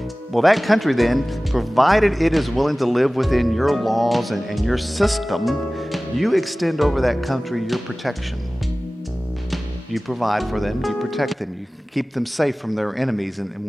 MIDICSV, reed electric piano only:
0, 0, Header, 1, 2, 480
1, 0, Start_track
1, 0, Key_signature, 4, "minor"
1, 0, Tempo, 895522
1, 1736, Time_signature, 4, 2, 24, 8
1, 6080, End_track
2, 0, Start_track
2, 0, Title_t, "Reed electric piano"
2, 0, Program_c, 0, 4
2, 0, Control_c, 0, 64, 127
2, 0, Note_on_c, 0, 63, 72
2, 0, Note_on_c, 0, 71, 80
2, 277, Note_off_c, 0, 63, 0
2, 295, Note_on_c, 0, 69, 70
2, 306, Note_on_c, 0, 63, 61
2, 309, Note_off_c, 0, 71, 0
2, 403, Note_off_c, 0, 69, 0
2, 412, Note_off_c, 0, 63, 0
2, 535, Note_on_c, 0, 71, 77
2, 539, Note_on_c, 0, 51, 52
2, 543, Note_on_c, 0, 57, 46
2, 544, Note_on_c, 0, 61, 55
2, 545, Note_on_c, 0, 63, 59
2, 1236, Note_off_c, 0, 51, 0
2, 1238, Note_off_c, 0, 57, 0
2, 1239, Note_off_c, 0, 61, 0
2, 1474, Note_off_c, 0, 71, 0
2, 1479, Note_off_c, 0, 63, 0
2, 1731, Note_on_c, 0, 73, 86
2, 1743, Control_c, 0, 64, 0
2, 1743, Note_on_c, 0, 64, 61
2, 1843, Control_c, 0, 64, 127
2, 1963, Note_off_c, 0, 64, 0
2, 1970, Note_on_c, 0, 75, 92
2, 1975, Note_on_c, 0, 54, 49
2, 1979, Note_on_c, 0, 56, 53
2, 1981, Note_off_c, 0, 73, 0
2, 1981, Note_on_c, 0, 59, 56
2, 1983, Note_on_c, 0, 66, 70
2, 2678, Note_off_c, 0, 66, 0
2, 2694, Note_on_c, 0, 76, 110
2, 2702, Note_on_c, 0, 68, 84
2, 2715, Note_off_c, 0, 75, 0
2, 2918, Note_off_c, 0, 76, 0
2, 2922, Note_off_c, 0, 68, 0
2, 2938, Note_on_c, 0, 73, 88
2, 2945, Note_on_c, 0, 64, 61
2, 3395, Note_off_c, 0, 73, 0
2, 3399, Note_off_c, 0, 64, 0
2, 3634, Note_off_c, 0, 54, 0
2, 3636, Note_off_c, 0, 56, 0
2, 3637, Note_off_c, 0, 59, 0
2, 3650, Note_on_c, 0, 71, 104
2, 3655, Note_on_c, 0, 53, 52
2, 3657, Note_on_c, 0, 59, 44
2, 3661, Note_on_c, 0, 63, 52
2, 3662, Note_on_c, 0, 65, 71
2, 3663, Control_c, 0, 64, 0
2, 3743, Control_c, 0, 64, 127
2, 3999, Note_off_c, 0, 53, 0
2, 4000, Note_off_c, 0, 59, 0
2, 4002, Note_off_c, 0, 63, 0
2, 4351, Note_off_c, 0, 71, 0
2, 4357, Note_off_c, 0, 65, 0
2, 4616, Note_on_c, 0, 53, 47
2, 4618, Note_on_c, 0, 59, 40
2, 4619, Note_on_c, 0, 63, 48
2, 4834, Note_off_c, 0, 53, 0
2, 4835, Note_off_c, 0, 59, 0
2, 4836, Note_off_c, 0, 63, 0
2, 5571, Note_on_c, 0, 66, 87
2, 5577, Note_on_c, 0, 56, 46
2, 5582, Note_on_c, 0, 57, 67
2, 5583, Control_c, 0, 64, 0
2, 5583, Note_on_c, 0, 64, 55
2, 5669, Control_c, 0, 64, 127
2, 5804, Note_off_c, 0, 57, 0
2, 5809, Note_on_c, 0, 68, 92
2, 5820, Note_off_c, 0, 66, 0
2, 5822, Note_on_c, 0, 59, 77
2, 6080, Note_off_c, 0, 56, 0
2, 6080, Note_off_c, 0, 59, 0
2, 6080, Note_off_c, 0, 64, 0
2, 6080, Note_off_c, 0, 68, 0
2, 6080, End_track
0, 0, End_of_file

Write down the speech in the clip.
well, that country then, provided it is willing to live within your laws and, and your system, you extend over that country your protection. You provide for them, you protect them, you keep them safe from their enemies and,